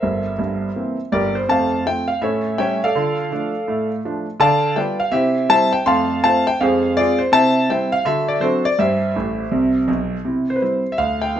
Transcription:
Already playing: A#4 C5 E5
0.03 G1 G2
0.39 G1 G2
0.76 E3 A#3 C4
1.12 G1 G2 G4 A#4 D5
1.35 C5
1.49 F2 A3 C5 F5 A5
1.86 F3 A3 C4 G5
2.08 F5
2.22 A2 C#4 A4 C#5 E5
2.58 G3 A3 C#4 C#5 E5 G5
2.84 A4 D5 F5
2.95 D3 F4
3.31 F3 A3 D4
3.68 A2
4.05 F3 A3 D4
4.40 D3 D5 F5 A5
4.76 G3 B3 F4 B4 D5 G5
5.00 F5
5.12 C3 E4 G4 C5 E5
5.49 G3 C4 E4 C5 E5 A5
5.73 G5
5.86 F2 A3 F5 A5 C6
6.24 A3 C4 F4 C5 F5 A5
6.47 G5
6.61 F2 G#3 G#4 C5 F5
6.97 G#3 C4 F4 G#4 D5
7.19 C5
7.32 C3 E4 C5 E5 A5
7.70 G3 C4 E4 C5 E5 G5
7.92 F5
8.05 D3 F#4 E5
8.28 D5
8.40 F#3 C4 D4 F#4 A4 C5
8.65 D5
8.79 G2 G4 C5 E5
9.16 A1 A2
9.51 C2 C3
9.88 B1 B2
10.25 C3 E4
10.50 C5
10.56 B4
10.62 G3 C4 E4 C5
10.92 E5
10.98 D2 F5
11.22 G5
11.36 F3 B3 D4

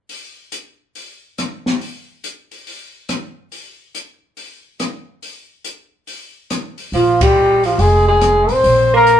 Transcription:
0.09 open hi-hat
0.52 closed hi-hat
0.95 open hi-hat
1.38 cross-stick, closed hi-hat
1.66 snare
1.81 open hi-hat
2.24 closed hi-hat
2.51 open hi-hat
2.67 open hi-hat
3.09 cross-stick, closed hi-hat
3.52 open hi-hat
3.95 closed hi-hat
4.37 open hi-hat
4.80 cross-stick, closed hi-hat
5.23 open hi-hat
5.64 closed hi-hat
6.07 open hi-hat
6.50 cross-stick, closed hi-hat
6.78 open hi-hat
6.92 A#1 F3 F4, open hi-hat
7.21 G3 G4, kick, ride
7.63 F3 F4, open hi-hat
7.78 F1 G#3 G#4, open hi-hat
8.07 G#3 G#4
8.21 cross-stick, closed hi-hat
8.49 A1 C4, open hi-hat
8.53 C5
8.64 A#1, open hi-hat
8.94 A#3 A#4
9.06 closed hi-hat

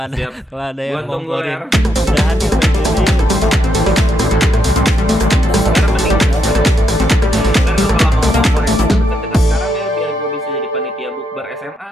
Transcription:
1.73 A2 E3 A3 A4, kick, clap, closed hi-hat, shaker
1.81 D5, cross-stick, closed hi-hat
1.85 A1
1.93 A1 C4 C6, open hi-hat, shaker
2.07 A1 A4, closed hi-hat
2.14 G5, shaker
2.18 G3, kick, cross-stick, snare, clap, closed hi-hat
2.29 A1 A3, snare, closed hi-hat
2.40 A1, open hi-hat, shaker
2.52 A1 C4, cross-stick, closed hi-hat
2.63 A4, kick, clap, closed hi-hat, shaker
2.74 A1 G3, snare, closed hi-hat
2.85 A1 A3, cross-stick, snare, open hi-hat, shaker
2.97 A1, closed hi-hat
3.07 C4, kick, snare, clap, closed hi-hat, shaker
3.19 G1 A4, cross-stick, closed hi-hat
3.30 A1 G3, open hi-hat, shaker
3.41 A1 A3, snare, closed hi-hat
3.52 kick, cross-stick, clap, closed hi-hat, shaker
3.64 A1 C4, closed hi-hat
3.74 A1 A4, open hi-hat, shaker
3.86 A1 G3, cross-stick, open hi-hat
3.97 A3, kick, snare, clap, closed hi-hat, shaker
4.09 A1, closed hi-hat
4.19 A1 C4, cross-stick, open hi-hat, shaker
4.31 A1 A4, closed hi-hat
4.41 G3, kick, clap, closed hi-hat, shaker
4.54 A2 A3, cross-stick, closed hi-hat
4.64 C2, open hi-hat, shaker
4.76 C2 C4, closed hi-hat
4.87 A4, kick, cross-stick, snare, clap, closed hi-hat, shaker
4.98 A1 G3, closed hi-hat
5.09 A1 A3, open hi-hat, shaker
5.20 A1, cross-stick, closed hi-hat
5.31 C4 A5, kick, clap, closed hi-hat, shaker
5.43 A1 A4, closed hi-hat
5.54 A1 G3, cross-stick, open hi-hat, shaker
5.65 A1 A3, closed hi-hat
5.76 kick, snare, clap, closed hi-hat, shaker
5.87 A1 C4, cross-stick, snare, closed hi-hat
5.99 A1 A4, open hi-hat, shaker
6.10 A1 G3 D6, closed hi-hat
6.21 A3, kick, cross-stick, clap, closed hi-hat, shaker
6.33 A1, snare, closed hi-hat
6.43 A1 C4, snare, open hi-hat, shaker
6.55 A1 A4, cross-stick, closed hi-hat
6.66 G3, kick, snare, clap, closed hi-hat, shaker
6.77 G1 A3, closed hi-hat
6.88 A1, cross-stick, open hi-hat, shaker
7.00 A1 C4, snare, closed hi-hat
7.10 A4, kick, clap, closed hi-hat, shaker
7.22 A1 G3, cross-stick, closed hi-hat
7.33 A1 A3, open hi-hat, shaker
7.45 A1, open hi-hat
7.55 C4, kick, cross-stick, snare, clap, closed hi-hat, shaker
7.67 A1 A4, closed hi-hat
7.78 A1 G3, open hi-hat, shaker
7.89 A1 A3, cross-stick, closed hi-hat
8.00 kick, clap, closed hi-hat, shaker
8.12 A2 C4, closed hi-hat
8.23 C2 A3, cross-stick, open hi-hat, shaker
8.34 C2 A#3, closed hi-hat
8.44 A4, kick, snare, clap, closed hi-hat, shaker
8.56 A1, cross-stick, closed hi-hat
8.67 A1 A3, open hi-hat, shaker
8.79 A1 E4, closed hi-hat
8.90 A1 A3 A4, kick, snare
8.97 D5
9.03 G5
9.10 C6
9.34 A1 A3, kick, crash

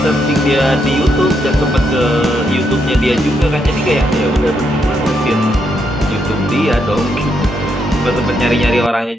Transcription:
Already playing: D2 D3 A3 C4 D4 F#4 C5 F#5
0.12 A3 D4, open hi-hat
0.36 D2 D3 A3 D4 F#5, snare, open hi-hat
0.60 D2, open hi-hat
0.83 D2 F#5, open hi-hat
1.05 D2 A3 D4, kick, open hi-hat
1.29 D2 D3 A3 D4, snare, open hi-hat
1.53 D3 A3 D4, kick, open hi-hat
1.75 D2 D3 A3 D4 D5, kick, open hi-hat
2.00 D2 A3 D4, open hi-hat
2.23 D2 D3 A3 D4, snare, open hi-hat
2.47 F#2, open hi-hat
2.59 snare
2.70 D2, open hi-hat
2.94 D2 A3 D4, kick, open hi-hat
3.18 D2 D3 A3 D4, snare, open hi-hat
3.42 D3 A3 D4, kick, open hi-hat
3.63 D2 D3 A3 C4 D4 F#4 C5 D5 A5, kick, crash
3.67 F#4
3.88 D2 A3 C4 D4 F#4, closed hi-hat
4.01 kick
4.11 D2 D3 A3 C4 D4 F#4, snare, closed hi-hat
4.35 D2 A3 C4 D4 F#4, kick, closed hi-hat
4.47 closed hi-hat
4.58 D2 D3 A3 C4 D4 F#4, closed hi-hat
4.82 D2 A3 C4 D4 F#4, kick, closed hi-hat
4.94 closed hi-hat
5.05 D2 D3 A3 C4 D4 F#4 D5, snare, closed hi-hat
5.19 snare
5.29 A2 A3 C4 D4 F#4, closed hi-hat
5.43 closed hi-hat
5.52 G1 G2 D3 G3 A#3 D4 F5, kick, closed hi-hat
5.78 A#1, closed hi-hat
6.01 G1 G2 D3 G3, kick, snare, closed hi-hat
6.25 G1 D3 G3, closed hi-hat
6.48 G2 D3 G3 D5, closed hi-hat
6.73 G1, kick, closed hi-hat
6.96 G1 G2 D3 G3 C5, snare, closed hi-hat
7.20 G1, closed hi-hat
7.31 A#4
7.42 G1 G2 D3 G3 A#3 C5, kick, closed hi-hat
7.46 G3 D4
7.68 G1, closed hi-hat
7.77 A#4
7.88 G1 G2 D3 A#4, kick, snare, closed hi-hat
7.93 G3
8.15 G1 D3 G3, closed hi-hat
8.24 C5
8.37 G1 G2 D3 A#4, closed hi-hat
8.41 G3
8.63 kick, closed hi-hat

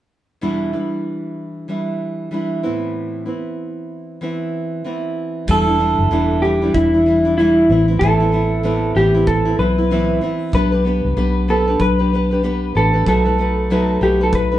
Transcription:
0.41 E2 B2 E3 G3 D4 E4
0.73 E3 G3 D4 E4
1.68 E3 G3 D4 E4
2.31 E3 G3 D4 E4
2.63 A2 E3 B3 C4 E4
3.26 B3 C4 E4
4.21 E3 B3 C4 E4
4.84 E3 B3 C4 E4
5.47 E1 E2 B2 E3 G3 D4 E4 A4, kick, crash
5.67 E3 G3 D4 E4
5.79 E3 G3 D4 E4
5.99 F#1
6.11 E1 E2 B2 E3 G3 D4 E4
6.42 E3 G3 D4 E4 G4
6.62 E3 G3 D4 E4
6.74 E1 E4, kick
6.94 E3 G3 D4 E4
7.06 E3 G3 D4 E4
7.25 E3 G3 D4 E4
7.38 E2 B2 E3 G3 D4 E4
7.69 A1 E3 B3 C4 E4
7.88 B3 C4 E4
7.99 A1 A2 E3 B3 C4 A4, kick
8.03 E4
8.20 B3 C4 E4
8.32 E3 B3 C4 E4
8.63 A2 E3 B3 C4 E4
8.95 A1 E3 B3 C4 E4 G4
9.14 B3 C4 E4
9.27 A4, kick
9.45 B3 C4 E4
9.59 B1 E3 B3 C4 E4 B4
9.78 B3 C4 E4
9.91 A2 E3 B3 C4 E4
10.21 E3 B3 C4 E4
10.53 B1 B3 D4 G4 B4, kick
10.72 D4 G4 B4
10.85 B3 D4 G4 B4
11.05 C2
11.17 B1 B3 D4 G4 B4
11.48 B3 D4 G4 A4 B4
11.67 D4 G4 B4
11.79 B1 B4, kick
11.99 D4 G4 B4
12.13 B3 D4 G4 B4
12.31 D4 G4 B4
12.43 B3 D4 G4 B4
12.75 A1 B3 D4 G4 A4 B4
12.93 D4 G4 B4
13.06 B1 B2 F#3 A3 D#4 F#4 A4 B4, kick
13.25 A3 D#4 F#4 B4
13.38 A3 D#4 F#4 B4
13.70 B2 F#3 A3 D#4 F#4 B4
14.01 B1 A3 D#4 F#4 G4 B4
14.21 A3 D#4 F#4 A4 B4
14.33 B4, kick
14.52 A3 D#4 F#4 B4

